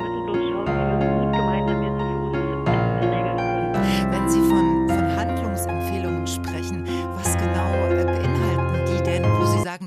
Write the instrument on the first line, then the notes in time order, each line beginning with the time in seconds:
harp
Already playing: A#1 C#4 F4 F5
0.00 A#5
0.34 C#4 F4
0.66 C#2 F5
1.01 C#4 F4
1.33 A#5
1.67 F4
1.99 A#5
2.33 C#4 F4
2.66 A#1 F5
3.02 C#4 F4
3.38 G5
3.74 C2 E5
4.12 C4 E4
4.50 A#5
4.89 F2 F5
5.29 C4 F4
5.69 G#5
6.07 F4
6.47 G#5
6.88 C4 F4
7.25 F2 G#5
7.42 F4
7.59 G#5
7.73 C5
7.90 F4
8.08 G#5
8.23 C3 C5
8.42 F4
8.58 G#5
8.74 C5
8.91 F4
9.07 G#5
9.23 G#2 C6
9.40 F4
9.57 C6